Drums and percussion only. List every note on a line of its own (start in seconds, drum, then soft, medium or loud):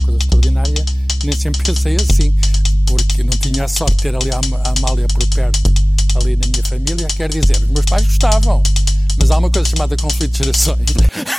0.21 closed hi-hat medium
0.32 closed hi-hat medium
0.43 closed hi-hat medium
0.65 closed hi-hat medium
0.76 closed hi-hat medium
0.87 closed hi-hat medium
1.10 closed hi-hat medium
1.21 closed hi-hat medium
1.32 closed hi-hat medium
1.54 closed hi-hat medium
1.65 closed hi-hat medium
1.76 closed hi-hat medium
1.99 closed hi-hat medium
2.10 closed hi-hat medium
2.21 closed hi-hat medium
2.43 closed hi-hat medium
2.54 closed hi-hat medium
2.65 closed hi-hat medium
2.87 closed hi-hat medium
2.99 closed hi-hat medium
3.10 closed hi-hat medium
3.32 closed hi-hat medium
3.43 closed hi-hat medium
3.54 closed hi-hat medium
3.76 closed hi-hat medium
3.87 closed hi-hat medium
3.99 closed hi-hat medium
4.21 closed hi-hat medium
4.32 closed hi-hat medium
4.43 closed hi-hat medium
4.65 closed hi-hat medium
4.76 closed hi-hat medium
4.87 closed hi-hat medium
5.09 closed hi-hat medium
5.21 closed hi-hat medium
5.32 closed hi-hat medium
5.54 closed hi-hat medium
5.65 closed hi-hat medium
5.76 closed hi-hat medium
5.98 closed hi-hat medium
6.10 closed hi-hat medium
6.21 closed hi-hat medium
6.43 closed hi-hat medium
6.54 closed hi-hat medium
6.65 closed hi-hat medium
6.87 closed hi-hat medium
6.98 closed hi-hat medium
7.09 closed hi-hat medium
7.32 closed hi-hat medium
7.43 closed hi-hat medium
7.54 closed hi-hat medium
7.76 closed hi-hat medium
7.87 closed hi-hat medium
7.98 closed hi-hat medium
8.21 closed hi-hat medium
8.32 closed hi-hat medium
8.43 closed hi-hat medium
8.65 closed hi-hat medium
8.76 closed hi-hat medium
8.87 closed hi-hat medium
9.10 closed hi-hat medium
9.21 closed hi-hat medium
9.32 closed hi-hat medium
9.54 closed hi-hat medium
9.65 closed hi-hat medium
9.76 closed hi-hat medium
9.98 closed hi-hat medium
10.10 closed hi-hat medium
10.21 closed hi-hat medium
10.43 closed hi-hat medium
10.54 closed hi-hat medium
10.65 closed hi-hat medium
10.87 closed hi-hat medium
10.98 closed hi-hat medium